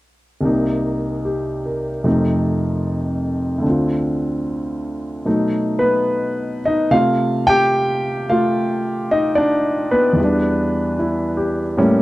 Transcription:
0.41 C2 C3 A#3
0.45 D#4
1.25 G4
1.66 A#4
2.04 F2 C3 A3 D#4
3.58 D2 D3
3.66 C4 F4
5.25 B2 F#3 A3 D#4
5.79 B3 B4
6.65 D#4 D#5
6.91 C3 A3 F4 F5
7.47 G4 G5
8.29 A3 F4 F5
9.11 D#4 D#5
9.35 D4 D5
9.91 B3 B4
10.13 E2 E3
10.20 G3 D4
10.99 E4
11.37 G4
11.77 A2 G3 A#3 C#4

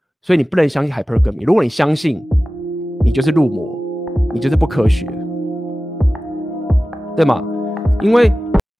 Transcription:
1.16 D#4 F4 F5, kick
1.31 closed hi-hat
1.39 finger snap
1.54 C5, closed hi-hat
1.77 closed hi-hat
2.00 closed hi-hat
2.07 G#5
2.23 closed hi-hat
2.31 kick
2.46 finger snap, closed hi-hat
2.69 closed hi-hat
2.92 closed hi-hat
3.00 kick
3.15 closed hi-hat
3.24 finger snap
3.38 closed hi-hat
3.61 closed hi-hat
3.84 closed hi-hat
4.07 finger snap, closed hi-hat
4.16 kick
4.31 finger snap, closed hi-hat
4.54 kick, closed hi-hat
4.77 closed hi-hat
4.85 G#4, kick
5.00 closed hi-hat
5.05 D#5, finger snap
5.23 closed hi-hat
5.46 closed hi-hat
5.69 closed hi-hat
5.89 B5, closed hi-hat
6.00 kick
6.15 finger snap, closed hi-hat
6.38 closed hi-hat
6.62 closed hi-hat
6.70 kick
6.85 closed hi-hat
6.93 finger snap
7.08 closed hi-hat
7.31 closed hi-hat
7.54 closed hi-hat
7.77 finger snap, closed hi-hat
7.85 kick
8.00 finger snap, closed hi-hat
8.23 kick, closed hi-hat
8.46 closed hi-hat
8.54 F1 D#4 G4 G#4 A#4, kick, shaker

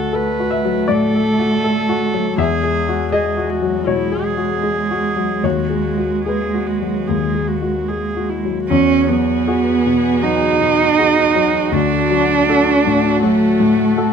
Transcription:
Already playing: D2 A3 F#4 A4 F#5
0.13 A4 B4
0.39 F#4
0.51 E5
0.65 F#3
0.88 A2 A4 D5
1.15 A4
1.39 F#4
1.64 A4
1.89 F#4
2.14 F#3
2.38 E2 G#3 G#4 E5
2.64 G#4
2.88 F#4
3.12 G#4 D#5
3.37 F#4
3.49 F#4
3.62 F#3
3.86 B2 E4 C#5
4.12 G#4
4.24 G#4
4.37 F#4
4.63 G#4
4.91 F#4
5.16 F#3
5.43 D#2 F#4 C#5
5.70 G#4
5.98 F#4
6.25 G#4 B4
6.54 F#4
6.66 F#4
6.81 F#3
7.07 D#2 G#4
7.35 G#4
7.47 F#4
7.62 F#4
7.88 G#4
8.17 F#4
8.29 E4
8.45 F#3
8.69 E2 B3 C#4 F#4 G#4
9.08 F#3 B3
9.48 F#4 G#4
9.86 B2
10.23 F#3 D#4
10.60 B2
10.98 F#4 G#4
11.35 F#3
11.72 D2 A3 D4 A4
12.11 F#3
12.49 F#4 A4
12.87 A2
13.23 F#3 A3
13.60 A2
13.98 F#4 A4

